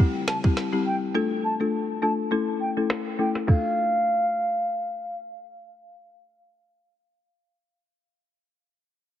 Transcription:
0.00 marimba G3 C4 E4 G4
0.28 flute A5, finger snap, snare
0.44 marimba G3 C4 E4 G4, kick
0.57 snare
0.73 marimba G3 C4 E4 G4
0.86 flute G5
1.15 marimba A3 D4 F4 A4
1.44 flute A5
1.60 marimba A3 D4 F4 A4
2.02 marimba A3 D4 F4 A4, flute A5
2.31 marimba A3 C#4 E4 A4
2.61 flute G5
2.77 marimba A3 C#4 E4 A4
2.90 finger snap, snare
3.19 marimba A3 C#4 E4 A4, flute G5
3.35 snare
3.47 marimba A3 D4 F4 A4, flute F5, kick, crash

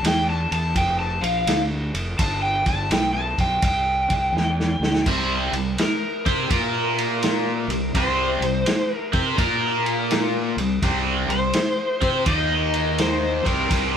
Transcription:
0.03 fingered electric bass E2, snare, ride
0.07 electric slide guitar G5
0.30 electric slide guitar A5
0.51 fingered electric bass E2, electric slide guitar A5, ride
0.75 fingered electric bass F1, electric slide guitar G5, kick, ride
0.99 electric slide guitar A5
1.21 fingered electric bass A#1, electric slide guitar F5, ride
1.47 fingered electric bass D2, snare, ride
1.94 fingered electric bass F1, ride
2.19 fingered electric bass G1, electric slide guitar A5, kick, ride
2.42 electric slide guitar G5
2.66 fingered electric bass G1, electric slide guitar A5, kick, ride
2.90 fingered electric bass B1, electric slide guitar G5, snare, ride
3.13 electric slide guitar A5
3.38 fingered electric bass B1, electric slide guitar G5, kick, ride
3.62 fingered electric bass C2, electric slide guitar G5, kick, ride
4.10 fingered electric bass C2, kick, ride
4.33 fingered electric bass E2
4.37 snare
4.60 snare
4.80 fingered electric bass D2, snare
4.95 snare
5.06 fingered electric bass C2, overdriven electric guitar C3 G3 C4, kick, crash
5.53 fingered electric bass C2, overdriven electric guitar C3 G3, ride
5.78 electric slide guitar A#4, snare, ride
6.26 fingered electric bass C3, overdriven electric guitar C4 G4 C5, kick, ride
6.50 fingered electric bass A#2, overdriven electric guitar A#3 F4 A#4, kick, ride
6.98 ride
7.23 snare, ride
7.68 fingered electric bass C2, overdriven electric guitar C3 G3, ride
7.95 fingered electric bass C2, overdriven electric guitar C3 G3 C4, electric slide guitar C5, kick, ride
8.41 fingered electric bass C2, overdriven electric guitar C3 G3, ride
8.66 snare, ride
8.95 electric slide guitar A#4
9.13 fingered electric bass C3, overdriven electric guitar C4 G4 C5, kick, ride
9.38 fingered electric bass A#2, overdriven electric guitar A#3 F4 A#4, electric slide guitar A#4, kick, ride
9.86 ride
10.11 snare, ride
10.57 fingered electric bass C2, overdriven electric guitar C3 G3, ride
10.82 fingered electric bass C2, overdriven electric guitar C3 G3 C4, kick, ride
11.28 fingered electric bass C2, overdriven electric guitar C3, electric slide guitar C5, ride
11.33 overdriven electric guitar G3
11.53 snare, ride
12.01 fingered electric bass C3, overdriven electric guitar C4 G4 C5, kick, ride
12.26 fingered electric bass D#2, overdriven electric guitar D#3 A#3 D#4, electric slide guitar D#5, kick, ride
12.74 ride
12.98 electric slide guitar C5, snare, ride
13.44 fingered electric bass C2, overdriven electric guitar C3 G3 C4, electric slide guitar A#4, kick, ride
13.69 fingered electric bass C2, overdriven electric guitar C3 G3 C4, kick, ride

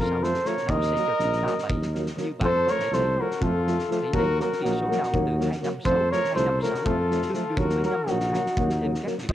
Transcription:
0.00 tuba F2, trumpet F4, flugelhorn A#4
0.23 trombone F3, euphonium A3, trumpet A4, flugelhorn C5, snare
0.34 snare
0.45 trombone F3, euphonium A3, trumpet A#4, flugelhorn C#5, snare
0.57 snare
0.69 tuba D#2, trumpet A#4, flugelhorn D#5, kick
0.83 snare
0.96 trombone F#3, euphonium A#3, snare
1.19 tuba A#1, snare
1.33 snare
1.45 trombone F#3, euphonium A#3, snare
1.58 snare
1.70 tuba D#2, kick
1.82 snare
1.94 trombone F#3, euphonium A#3, snare
2.06 snare
2.16 trombone F#3, euphonium A#3, snare
2.40 tuba F2, trombone F3, euphonium A3, trumpet A4, kick
2.45 flugelhorn C5
2.67 trombone F3, euphonium A3, trumpet A#4, flugelhorn C#5, snare
2.80 snare
2.91 tuba C2, trombone F3, euphonium A3, trumpet A4, flugelhorn C5, snare
3.18 trombone F3, euphonium A3, trumpet F#4, flugelhorn A#4
3.31 snare
3.41 tuba F2, trombone F3, euphonium A3, trumpet F4, flugelhorn A4, kick
3.67 trombone F3, euphonium A3, snare
3.79 snare
3.89 trombone F3, euphonium A3, trumpet F4, flugelhorn A4, snare
4.12 tuba D#2, trombone F#3, euphonium A#3, trumpet F#4, flugelhorn A#4, kick
4.39 trombone F#3, euphonium A#3, trumpet F#4, flugelhorn A#4, snare
4.53 snare
4.63 tuba A#1, trombone F#3, euphonium A#3, trumpet D#4, flugelhorn F#4, snare
4.89 trombone F#3, euphonium A#3, snare
5.03 snare
5.13 tuba D#2, trombone F#3, euphonium A#3, kick
5.38 trombone F#3, euphonium A#3, snare
5.52 snare
5.61 trombone F#3, euphonium A#3, snare
5.85 tuba F2, trombone F3, euphonium A3, trumpet A4, flugelhorn C5, kick
6.11 trombone F3, euphonium A3, trumpet A#4, flugelhorn C#5, snare
6.25 snare
6.34 tuba C2, trombone F3, euphonium A3, trumpet A4, flugelhorn C5, snare
6.61 trombone F3, euphonium A3, trumpet F#4, flugelhorn A#4, snare
6.75 snare
6.84 tuba F2, trombone F3, euphonium A3, trumpet F4, flugelhorn A4, kick
7.09 trombone F3, euphonium A3, snare
7.22 snare
7.32 trombone F3, euphonium A3, trumpet F4, flugelhorn A4, snare
7.56 tuba D#2, trombone F#3, euphonium A#3, trumpet F#4, flugelhorn A#4, kick
7.70 snare
7.83 trombone F#3, euphonium A#3, trumpet F#4, flugelhorn A#4, snare
8.07 tuba A#1, trombone F#3, euphonium A#3, trumpet D#4, flugelhorn F#4, snare
8.20 snare
8.33 trombone F#3, euphonium A#3, snare
8.46 snare
8.57 tuba D#2, trombone F#3, euphonium A#3, kick
8.70 snare
8.82 trombone F#3, euphonium A#3
8.95 snare
9.05 trombone F#3, euphonium A#3, snare
9.18 snare
9.28 trombone F3, trumpet C5, flugelhorn D#5, kick

